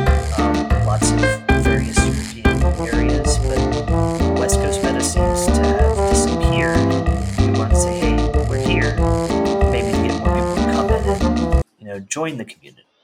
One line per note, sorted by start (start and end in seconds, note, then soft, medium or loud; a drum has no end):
0.00 0.25 G4 loud
0.06 0.58 D2 medium
0.06 bombo low medium
0.06 bombo rim medium
0.06 cowbell loud
0.06 long guiro medium
0.38 0.60 D4 medium
0.38 0.61 F4 medium
0.38 0.61 A4 loud
0.38 bombo rim medium
0.38 high conga medium
0.38 short guiro medium
0.54 bombo rim medium
0.54 high conga medium
0.54 short guiro medium
0.70 0.96 A1 medium
0.70 bombo low medium
0.70 bombo rim medium
0.70 cowbell medium
0.70 long guiro medium
1.01 1.28 A1 medium
1.01 1.24 D4 loud
1.01 1.24 F4 medium
1.01 1.24 A4 medium
1.01 bombo rim medium
1.01 high conga medium
1.01 short guiro medium
1.18 bombo rim medium
1.18 short guiro medium
1.23 1.33 C5 medium
1.49 1.62 C2 loud
1.49 1.60 C4 medium
1.49 1.60 E4 medium
1.49 1.57 G4 loud
1.49 1.60 G4 medium
1.49 bombo low medium
1.49 high conga loud
1.49 high timbale loud
1.49 long guiro loud
1.65 1.78 C2 loud
1.65 1.76 C4 loud
1.65 1.76 E4 loud
1.65 1.73 G4 medium
1.65 1.76 G4 loud
1.65 bombo low loud
1.65 high conga loud
1.65 high timbale loud
1.65 long guiro loud
1.97 2.09 C2 loud
1.97 2.08 C4 medium
1.97 2.08 E4 medium
1.97 2.04 G4 medium
1.97 2.08 G4 loud
1.97 bombo low loud
1.97 high conga medium
1.97 high timbale medium
1.97 long guiro loud
2.45 2.57 C2 medium
2.45 2.55 C4 medium
2.45 2.55 E4 loud
2.45 2.52 G4 medium
2.45 2.55 G4 medium
2.45 bombo low loud
2.45 high conga medium
2.45 high timbale loud
2.45 long guiro loud
2.61 2.74 D2 medium
2.61 2.69 F3 medium
2.61 bombo low medium
2.61 bombo rim medium
2.61 long guiro medium
2.78 2.85 E3 medium
2.92 3.18 A1 medium
2.92 3.23 D3 medium
2.92 3.15 D4 medium
2.92 3.15 F4 medium
2.92 3.15 A4 medium
2.92 bombo rim medium
2.92 high conga medium
2.92 short guiro medium
3.09 bombo rim medium
3.09 short guiro medium
3.25 3.50 A1 medium
3.25 3.32 D3 medium
3.25 bombo low medium
3.25 bombo rim medium
3.25 long guiro medium
3.41 3.70 C3 medium
3.56 3.82 A#1 medium
3.56 3.78 D4 medium
3.56 3.79 F4 medium
3.56 3.79 A4 medium
3.56 bombo low medium
3.56 bombo rim medium
3.56 high conga medium
3.56 short guiro medium
3.72 3.80 D3 medium
3.72 bombo rim medium
3.72 short guiro medium
3.88 4.01 A1 medium
3.88 4.18 E3 loud
3.88 bombo low medium
3.88 bombo rim medium
3.88 long guiro medium
4.19 4.45 E2 medium
4.19 4.96 G3 medium
4.19 4.42 C#4 medium
4.19 4.42 E4 medium
4.19 4.42 A4 medium
4.19 bombo rim medium
4.19 high conga medium
4.19 short guiro medium
4.36 bombo rim medium
4.36 short guiro medium
4.52 4.77 E2 medium
4.52 bombo low medium
4.52 bombo rim medium
4.52 long guiro medium
4.83 5.09 E2 medium
4.83 5.06 C#4 medium
4.83 5.06 E4 medium
4.83 5.06 A4 medium
4.83 bombo rim medium
4.83 high conga medium
4.83 short guiro medium
4.99 bombo rim medium
4.99 short guiro medium
5.15 5.29 G1 medium
5.15 5.49 F3 loud
5.15 bombo low medium
5.15 bombo rim medium
5.15 long guiro medium
5.47 5.73 D2 medium
5.47 5.81 G3 medium
5.47 5.70 A#3 medium
5.47 5.70 D4 medium
5.47 5.70 G4 medium
5.47 bombo rim medium
5.47 high conga medium
5.47 short guiro medium
5.63 bombo rim medium
5.63 short guiro medium
5.79 6.05 D2 medium
5.79 5.95 A3 loud
5.79 bombo low medium
5.79 bombo rim medium
5.79 long guiro medium
5.95 6.25 G3 loud
6.11 6.37 D2 medium
6.11 6.33 A#3 medium
6.11 6.34 D4 medium
6.11 6.34 G4 medium
6.11 bombo low medium
6.11 bombo rim medium
6.11 high conga medium
6.11 short guiro medium
6.27 7.19 E3 medium
6.27 bombo rim medium
6.27 short guiro medium
6.43 6.56 C2 medium
6.43 bombo low medium
6.43 bombo rim medium
6.43 long guiro medium
6.75 7.00 G2 medium
6.75 6.97 C4 medium
6.75 6.97 E4 medium
6.75 6.97 G4 medium
6.75 bombo rim medium
6.75 high conga medium
6.75 short guiro medium
6.90 bombo rim medium
6.90 high conga medium
6.90 short guiro medium
7.06 7.32 G2 medium
7.06 bombo low medium
7.06 bombo rim medium
7.06 long guiro medium
7.38 7.64 G2 medium
7.38 7.60 C4 medium
7.38 7.61 E4 medium
7.38 7.61 G4 medium
7.38 bombo rim medium
7.38 high conga medium
7.38 short guiro medium
7.54 bombo rim medium
7.54 short guiro medium
7.70 7.83 D2 medium
7.70 8.03 F3 medium
7.70 bombo low medium
7.70 bombo rim medium
7.70 long guiro medium
8.02 8.28 A1 medium
8.02 8.33 D3 medium
8.02 8.24 D4 medium
8.02 8.25 F4 medium
8.02 8.25 A4 medium
8.02 bombo rim medium
8.02 high conga medium
8.02 short guiro medium
8.18 bombo rim medium
8.18 short guiro medium
8.34 8.60 A1 medium
8.34 8.41 D3 medium
8.34 bombo low medium
8.34 bombo rim medium
8.34 long guiro medium
8.49 8.79 C3 medium
8.65 8.91 A1 medium
8.65 8.88 D4 medium
8.65 8.88 F4 medium
8.65 8.88 A4 medium
8.65 bombo rim medium
8.65 high conga medium
8.65 short guiro medium
8.81 8.88 D3 medium
8.81 bombo rim medium
8.81 short guiro medium
8.96 9.10 A1 medium
8.96 9.27 E3 medium
8.96 bombo low medium
8.96 bombo rim medium
8.96 long guiro medium
9.28 9.55 E2 medium
9.28 10.04 G3 medium
9.28 9.52 C#4 medium
9.28 9.52 E4 medium
9.28 9.52 A4 medium
9.28 bombo rim medium
9.28 high conga medium
9.28 short guiro medium
9.45 bombo rim medium
9.45 high conga medium
9.45 short guiro medium
9.61 9.87 E2 medium
9.61 bombo low medium
9.61 bombo rim medium
9.61 long guiro medium
9.93 10.19 E2 medium
9.93 10.15 C#4 medium
9.93 10.15 E4 medium
9.93 10.16 A4 medium
9.93 bombo rim medium
9.93 high conga medium
9.93 short guiro medium
10.09 bombo rim medium
10.09 short guiro medium
10.24 10.38 G1 medium
10.24 10.54 F3 loud
10.24 bombo low medium
10.24 bombo rim medium
10.24 long guiro medium
10.56 10.82 D2 medium
10.56 10.86 G3 medium
10.56 10.79 A#3 medium
10.56 10.79 D4 medium
10.56 10.79 G4 medium
10.56 bombo rim medium
10.56 high conga medium
10.56 short guiro medium
10.73 bombo rim medium
10.73 short guiro medium
10.89 11.14 D2 medium
10.89 10.96 A3 loud
10.89 bombo low medium
10.89 bombo rim medium
10.89 long guiro medium
11.05 11.12 G3 loud
11.20 11.46 D2 medium
11.20 11.28 F3 medium
11.20 11.43 A#3 medium
11.20 11.43 D4 medium
11.20 11.43 F4 medium
11.20 bombo rim medium
11.20 high conga medium
11.20 short guiro medium
11.36 11.62 E3 medium
11.36 bombo rim medium
11.36 short guiro medium
11.52 11.62 C2 medium
11.52 bombo low medium
11.52 bombo rim medium
11.52 long guiro medium